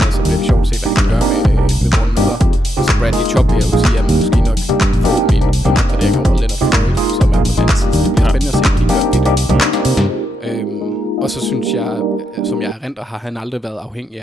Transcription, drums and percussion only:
0.01 kick, clap
0.25 open hi-hat
0.49 kick
0.73 open hi-hat
0.97 kick, clap
1.21 open hi-hat
1.45 kick
1.69 open hi-hat
1.93 kick, clap
2.17 open hi-hat
2.41 kick, closed hi-hat
2.53 closed hi-hat, maracas
2.65 open hi-hat, maracas
2.77 low conga, maracas
2.89 kick, clap, closed hi-hat
3.02 maracas
3.13 open hi-hat, maracas
3.26 closed hi-hat, maracas
3.37 kick, closed hi-hat, low conga, maracas
3.49 closed hi-hat, high conga
3.60 open hi-hat, maracas
3.73 closed hi-hat, maracas
3.85 kick, clap, closed hi-hat
3.97 closed hi-hat, maracas
4.09 open hi-hat, maracas
4.21 closed hi-hat, high conga, maracas
4.33 kick, closed hi-hat
4.45 closed hi-hat, maracas
4.57 open hi-hat, high conga, maracas
4.69 closed hi-hat, low conga, maracas
4.81 kick, clap, closed hi-hat
4.93 closed hi-hat, maracas
5.05 open hi-hat, high conga, maracas
5.17 closed hi-hat, maracas
5.28 kick, closed hi-hat, maracas
5.41 closed hi-hat
5.53 open hi-hat, maracas
5.65 closed hi-hat, high conga, maracas
5.77 kick, clap, closed hi-hat, maracas
5.90 closed hi-hat, maracas
6.01 open hi-hat, maracas
6.14 closed hi-hat, low conga, maracas
6.25 kick, closed hi-hat
6.38 closed hi-hat, maracas
6.49 open hi-hat, maracas
6.62 low conga, maracas
6.73 kick, clap, closed hi-hat
6.86 maracas
6.97 open hi-hat, maracas
7.09 closed hi-hat, maracas
7.21 kick, closed hi-hat, low conga, maracas
7.34 closed hi-hat, high conga
7.45 open hi-hat, maracas
7.58 closed hi-hat, maracas
7.69 kick, clap, closed hi-hat
7.81 closed hi-hat, maracas
7.93 open hi-hat, maracas
8.05 closed hi-hat, high conga, maracas
8.17 kick, closed hi-hat, maracas
8.29 closed hi-hat, maracas
8.41 open hi-hat, high conga, maracas
8.53 closed hi-hat, low conga, maracas
8.65 kick, clap, closed hi-hat
8.77 closed hi-hat, maracas
8.89 open hi-hat, high conga, maracas
9.01 closed hi-hat, maracas
9.13 closed hi-hat, maracas
9.25 closed hi-hat
9.37 open hi-hat, maracas
9.49 closed hi-hat, high conga, low conga, maracas
9.61 snare, clap, closed hi-hat, maracas
9.73 snare, closed hi-hat, maracas
9.85 open hi-hat, maracas
9.97 snare, closed hi-hat, low conga, maracas
10.33 tambourine
10.46 tambourine
10.58 tambourine
10.70 tambourine
10.82 tambourine
10.94 tambourine
11.06 tambourine
11.18 tambourine
11.30 tambourine
11.42 tambourine
11.54 tambourine
11.66 tambourine
11.78 tambourine
11.90 tambourine
12.02 tambourine
12.14 tambourine
12.26 tambourine
12.38 tambourine
12.49 tambourine
12.62 tambourine

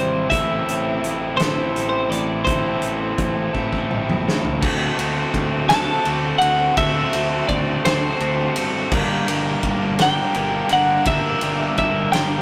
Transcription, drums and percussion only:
0.31 kick, closed hi-hat
0.69 closed hi-hat
1.04 closed hi-hat
1.40 snare, closed hi-hat
1.76 closed hi-hat
2.12 closed hi-hat
2.47 kick, closed hi-hat
2.82 closed hi-hat
3.18 kick, closed hi-hat
3.55 kick
3.73 kick
3.91 mid tom
4.09 mid tom
4.28 snare
4.45 floor tom
4.63 kick, crash
4.99 ride
5.34 kick, ride
5.70 snare, ride
6.05 ride
6.41 ride
6.77 kick, ride
7.13 ride
7.49 kick, ride
7.85 snare, ride
8.20 ride
8.56 ride
8.92 kick, crash
9.28 ride
9.63 kick, ride
9.99 snare, ride
10.34 ride
10.69 ride
11.05 kick, ride
11.41 ride
11.77 kick, ride
12.13 snare, ride

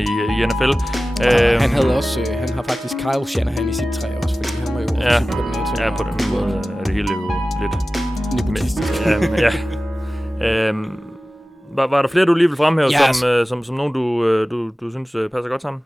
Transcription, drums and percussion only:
0.06 closed hi-hat
0.50 closed hi-hat
0.72 kick, closed hi-hat
0.79 closed hi-hat
0.87 closed hi-hat
0.94 snare, closed hi-hat
1.16 closed hi-hat
1.23 closed hi-hat
1.30 closed hi-hat
1.38 kick, closed hi-hat
1.60 kick, open hi-hat
1.82 kick, closed hi-hat
2.03 closed hi-hat
2.25 closed hi-hat
2.47 closed hi-hat
2.69 snare, closed hi-hat
3.13 closed hi-hat
3.35 kick, closed hi-hat
3.57 closed hi-hat
4.01 closed hi-hat
4.22 kick, closed hi-hat
4.34 closed hi-hat
4.44 snare, closed hi-hat
4.66 closed hi-hat
4.88 kick, closed hi-hat
5.10 kick, open hi-hat
5.32 kick, closed hi-hat
5.54 closed hi-hat
5.76 closed hi-hat
5.98 closed hi-hat
6.20 snare, closed hi-hat
6.64 closed hi-hat
6.85 kick, closed hi-hat
7.07 closed hi-hat
7.51 closed hi-hat
7.73 kick, closed hi-hat
7.80 closed hi-hat
7.88 closed hi-hat
7.95 snare, closed hi-hat
8.17 closed hi-hat
8.24 closed hi-hat
8.31 closed hi-hat
8.38 kick, closed hi-hat
8.61 kick, open hi-hat
8.82 kick, snare, crash

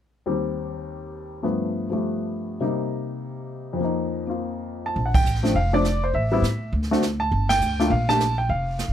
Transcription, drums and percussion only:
4.96 brush sweep, kick
5.14 kick, ride
5.26 hi-hat pedal
5.35 snare
5.44 snare
5.55 brush sweep, kick
5.85 snare, hi-hat pedal
6.14 brush sweep, kick
6.43 snare, hi-hat pedal
6.73 brush sweep, kick
6.83 snare
6.93 snare
7.02 snare, hi-hat pedal
7.32 brush sweep, kick
7.50 snare, ride
7.61 hi-hat pedal
7.80 snare
7.91 brush sweep, kick
8.09 snare
8.20 snare, hi-hat pedal
8.49 brush sweep, kick
8.79 snare, hi-hat pedal

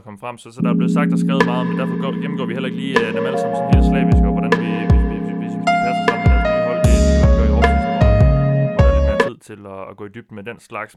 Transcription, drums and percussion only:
1.40 cross-stick
2.96 cross-stick
3.73 kick
4.12 kick
4.52 cross-stick
4.90 kick
6.08 cross-stick
6.26 kick
6.84 kick, crash
7.24 kick
7.64 cross-stick
8.02 kick
8.21 kick
8.79 kick
9.20 cross-stick

